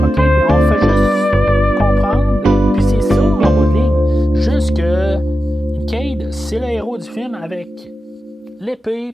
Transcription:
Already playing: A3 C4 D4 F4 C5
0.17 D2 C5
0.48 D2 A3 C4 D4 F4 C5 D5
0.81 G1 G3 B3 D4 F4 A4
0.89 B4
1.33 G1
1.47 G1
1.80 G1
2.13 G1
2.44 G1 G3 B3 D4 F4 B4
2.78 G1
3.10 G1 G3 B3 D4 F4 D5
3.40 D2 A3 D4 F4
3.45 C5

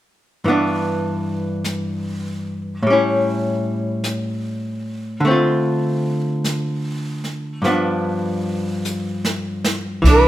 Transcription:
0.44 G2 E3 B3, brush sweep
0.49 D4
1.64 brush sweep, snare, hi-hat pedal
2.83 A2, brush sweep
2.87 G3 C#4
2.93 E4
4.04 brush sweep, snare, hi-hat pedal
5.20 D3, brush sweep
5.25 A3 C4
5.31 F4
6.44 brush sweep, snare, hi-hat pedal
7.24 snare
7.62 G2 F3 B3, brush sweep, snare
7.67 D4
8.85 hi-hat pedal
9.25 snare
9.64 snare
10.02 C2 E3, brush sweep, kick, snare, ride
10.07 D4
10.11 B4

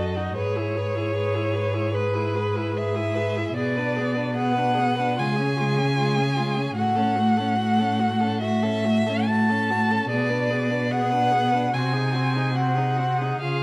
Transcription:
Already playing: F#2 F#4 A4 D#5
0.16 D#4 F#4
0.36 G#2 G#4 B4 C#5
0.56 E4 G#4
0.75 G#4 B4
0.95 E4 G#4
1.14 G#4 B4
1.34 E4 G#4
1.53 G#4 B4
1.74 E4 G#4
1.92 G#4 B4
2.14 E4 G#4
2.35 G#4 B4
2.56 E4 G#4
2.74 G#4 B4 E5
2.95 E4 G#4
3.14 G#4 B4
3.36 E4 G#4
3.56 B2 B3 G#4 D5
3.76 D4 B4
3.96 B3 G#4
4.15 D4 B4
4.34 G#4 F#5
4.38 B3
4.53 B4
4.58 D4
4.74 G#4
4.78 B3
4.96 D4 B4
5.17 C#3 G#3 F4 G#5
5.36 C#4 G#4
5.57 G#3 F4
5.78 C#4 G#4
5.96 G#3 F4
6.16 C#4 G#4
6.36 G#3 F4
6.55 C#4 G#4
6.76 A2 A3 F#4 F#5
6.96 C#4 A4
7.16 A3 F#4
7.37 C#4 A4
7.58 A3 F#4
7.79 C#4 A4
8.00 A3 F#4
8.21 C#4 A4
8.41 A3 F#4 E5
8.63 C#4 A4
8.85 A3 F#4
9.07 C#4 A4
9.27 A3 F#4 A5
9.49 C#4 A4
9.70 A3 F#4
9.91 C#4 A4
10.10 B2 B3 G#4 D5
10.30 D4 B4
10.50 B3 G#4
10.70 D4 B4
10.91 B3 G#4 F#5
11.11 D4 B4
11.31 B3 G#4
11.51 D4 B4
11.73 C3 C4 F#4 G#5
11.92 D#4 G#4
12.12 C4 F#4
12.33 D#4 G#4
12.53 C4 F#4 F#5
12.75 D#4 G#4
12.96 C4 F#4
13.18 D#4 G#4
13.41 C#3 F4 G#4 F5

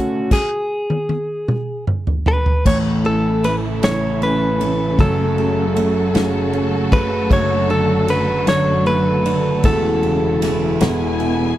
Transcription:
Already playing: B2 C#3 D3 A3 C#4 F#4 A4
0.31 G#4, kick, snare, crash
0.90 high tom
1.09 high tom
1.48 mid tom
1.87 mid tom
2.07 floor tom
2.26 B4, floor tom
2.46 floor tom
2.65 A1 A2 C#3 E3 A3 C#4 E4 A4 C#5, kick, crash
3.04 E3 A4, ride
3.42 E3 A3 C#4 A4 B4, ride
3.82 A2 E3 A3 C#4 A4 C#5, snare, ride
4.22 C#4 B4, ride
4.59 E3 A3 C#4 A4, ride
4.98 F#1 F#2 C#3 F#3 A3 C#4 F#4 A4, kick, ride
5.38 C#3, ride
5.75 F#3 A3 C#4 F#4, ride
6.14 F#2 C#3 F#3 A3 C#4 F#4, snare, ride
6.53 C#4, ride
6.91 C#3 F#3 A3 C#4 F#4 B4, kick, ride
7.29 F#1 F#2 D3 F#3 A3 D4 F#4 C#5, kick, ride
7.69 D3 A4, ride
8.07 F#3 A3 D4 F#4 B4, ride
8.46 D3 F#3 A3 D4 F#4 C#5, snare, ride
8.86 A3 B4, ride
9.24 D3 A3 D4 F#4, ride
9.63 E1 E2 C#3 E3 A3 C#4 E4 A4, kick, ride
10.03 C#3, ride
10.41 E3 A3 C#4 E4, snare, ride
10.80 E1 E2 B2 E3 B3 E4 G#5, snare, ride
11.20 B2, ride

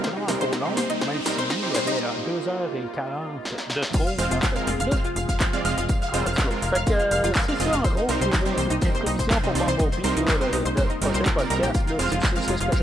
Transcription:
Already playing: C3 G4, riser
0.04 G3 A#3 D#4 C5, kick, snare, closed hi-hat
0.17 D#4
0.28 C2 C3 G3 C4 D#4 A#4 C5, snare, open hi-hat
0.41 C2 C5, closed hi-hat
0.53 D#4, kick, snare, closed hi-hat
0.65 C3 G3 C4 D#4 G4 C5
0.77 C2 C5, snare, open hi-hat
0.90 C2 D#4, closed hi-hat
1.01 C5, kick, snare, closed hi-hat
1.14 D#4
1.26 C2 C3 G3 C4 D#4 A#4 C5, snare, open hi-hat
1.38 C2 C5, closed hi-hat
1.50 D#4, kick, snare, closed hi-hat
1.63 C3 G3 C4 D#4 G4 C5
1.74 C2 C5, snare, open hi-hat
1.87 C2 D#4, closed hi-hat
1.99 F4
3.45 snare
3.58 snare
3.70 snare
3.82 snare
3.93 C3 F3 G#3 F4 G#4, kick, closed hi-hat, crash, tambourine, shaker
4.07 F5, snare, closed hi-hat, shaker
4.18 F1 G#3 C4 F4 C5 F5, open hi-hat, tambourine
4.31 F1 F4, closed hi-hat, shaker
4.43 F5, kick, snare, clap, closed hi-hat, tambourine, shaker
4.56 G#3 C4 F4 A#4 F5, closed hi-hat, shaker
4.67 F1 F4, open hi-hat, tambourine
4.80 F1 F5, closed hi-hat, shaker
4.91 G#3 C4 F4 C5 F5, kick, closed hi-hat, tambourine, shaker
5.04 F4, closed hi-hat, shaker
5.16 F1 F5, open hi-hat, tambourine
5.28 F1 F5, kick, snare, closed hi-hat, shaker
5.40 F4, kick, snare, clap, closed hi-hat, tambourine, shaker
5.53 G#3 C4 F4 D5 F5, closed hi-hat, shaker
5.65 F1 G#3 C4 F4 D#5 F5, open hi-hat, tambourine
5.77 F1 F4, snare, closed hi-hat, shaker
5.89 A#4 F5, kick, closed hi-hat, tambourine, shaker
6.02 F5, snare, closed hi-hat, shaker
6.14 F1 G#3 C4 F4 C5, open hi-hat, tambourine
6.26 F1 F5, closed hi-hat, shaker
6.38 F5, kick, snare, clap, closed hi-hat, tambourine, shaker
6.51 G#3 C4 F4 A#4, closed hi-hat, shaker
6.62 F1 F5, open hi-hat, tambourine
6.75 F1 F5, closed hi-hat, shaker
6.87 G#3 C4 F4 C5, kick, closed hi-hat, tambourine, shaker
7.00 F5, closed hi-hat, shaker
7.11 F1 F5, open hi-hat, tambourine
7.24 F1 F4, snare, closed hi-hat, shaker
7.35 F5, kick, snare, clap, closed hi-hat, tambourine, shaker
7.48 G#3 C4 F4 D5 F5, closed hi-hat, shaker
7.60 F1 G#3 C4 F4 D#5, snare, open hi-hat, tambourine
7.73 F1 F5, snare, closed hi-hat, shaker
7.84 G3 A#3 D#4 G4 C5, kick, closed hi-hat, tambourine, shaker
7.97 D#4, snare, closed hi-hat, shaker
8.09 C2 C3 G3 C4 D#4 A#4 C5, open hi-hat, tambourine
8.21 C2 C5, closed hi-hat, shaker
8.33 D#4, kick, snare, clap, closed hi-hat, tambourine, shaker
8.45 C3 G3 C4 D#4 G4 C5, closed hi-hat, shaker
8.57 C2 C5, open hi-hat, tambourine
8.70 C2 D#4, closed hi-hat, shaker
8.81 C3 G3 C4 D#4 A#4 C5, kick, closed hi-hat, tambourine, shaker
8.95 C5, closed hi-hat, shaker
9.06 C2 D#4, open hi-hat, tambourine
9.18 C2 C5, kick, snare, closed hi-hat, shaker
9.30 C5, kick, snare, clap, closed hi-hat, tambourine, shaker
9.43 C3 G3 C4 D#4 C5, closed hi-hat, shaker
9.55 C2 C3 G3 C4 D#4 C5 D5, open hi-hat, tambourine
9.68 C2 C5, snare, closed hi-hat, shaker
9.79 D#4 F4, kick, closed hi-hat, tambourine, shaker
9.91 C5, snare, closed hi-hat, shaker
10.04 C2 C3 G3 C4 D#4 A#4 C5, open hi-hat, tambourine
10.17 C2 D#4, closed hi-hat, shaker
10.28 C5, kick, snare, clap, closed hi-hat, tambourine, shaker
10.41 C3 G3 C4 D#4 G4 C5, closed hi-hat, shaker
10.53 C2 D#4, open hi-hat, tambourine
10.65 C2 C5, closed hi-hat, shaker
10.77 C3 G3 C4 D#4 A#4 C5, kick, closed hi-hat, tambourine, shaker
10.90 D#4, closed hi-hat, shaker
11.01 G1 C3 G3 C4 D#4 A#4, open hi-hat, tambourine
11.14 C2 C5, snare, closed hi-hat, shaker
11.26 A#4, kick, clap, closed hi-hat, tambourine, shaker
11.38 C3 G3 C4 D#4 A#4 D5, closed hi-hat, tambourine, shaker
11.50 C2 G3 C4 D#4 A#4, snare, open hi-hat
11.63 A#1 G4, closed hi-hat, tambourine, shaker
11.74 F3 G#3 F4 G#4, kick, closed hi-hat, tambourine, shaker
11.87 F4, snare, closed hi-hat, shaker
11.99 F1 G#3 C4 F4 C5 F5, open hi-hat, tambourine
12.12 F1 F4, closed hi-hat, shaker
12.23 F4, kick, snare, clap, closed hi-hat, tambourine, shaker
12.35 G#3 C4 F4 A#4 F5, closed hi-hat, shaker
12.48 F1 F4, open hi-hat, tambourine
12.60 F1 F4, closed hi-hat, shaker
12.72 G#3 C4 F4 C5 F5, kick, closed hi-hat, tambourine, shaker

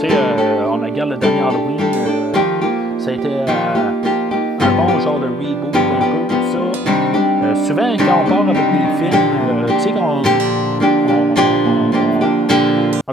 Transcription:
Already playing: F3 D4
0.09 D3 G3 A3 D4 G4 A4
0.37 A3 D4 G4 A4
0.66 D4
0.94 G4
1.21 D3 G3 D4 G4 A4
1.49 A3 D4 G4 A4
1.78 G3 D4 F4 G4 A4
1.93 G4
2.06 D4 G4 A4
2.33 D#3 F3 A#3 F4 G4
2.61 A#3 F4 G4
2.91 D#4
3.18 G4
3.47 D#3 F3 A#3 D#4 F4 G4
3.75 A#3 F4 G4
4.03 F3 A#3 F4 G4
4.31 A#3 D#4 F4 G4
4.59 G2 D3 F3 B3 D4 F4 G4
4.88 F3 B3 F4 G4
5.17 B3
5.44 D4
5.73 G2 D3 F3 B3 F4 G4
6.01 F3 B3 F4 G4
6.29 F3 B3 D4 F4 G4
6.58 A3
6.74 B3
6.86 C3 D#3 G3 C4 D4 D#4 G4
7.14 G3 C4 D4 G4
7.42 D4
7.70 D#4
7.98 C3 D#3 G3 C4 D4 G4
8.26 G3 A3 C4 D4 G4
8.42 G3
8.55 G3 C4 D4 D#4 G4
8.70 F3
8.83 D#3 D4
9.00 D3
9.11 A#2 D3 F3 A#3 D4 G4
9.40 A#3
9.67 F3 A#3 D4 G4
9.96 G4
10.24 A#2 D3 F3 A#3 C4 D4 G4
10.40 D4
10.53 G4
10.80 F3 A#3 D4 G4
11.08 F3 A#3 D4 G4
11.36 A#2 D3 F3 A#3 D4 G4
11.65 A#3
11.92 F3 A#3 D4 G4
12.21 F3 A#3 D4 G4
12.49 A#2 D3 F3 A#3 D4 G4
12.77 F4
12.93 G4

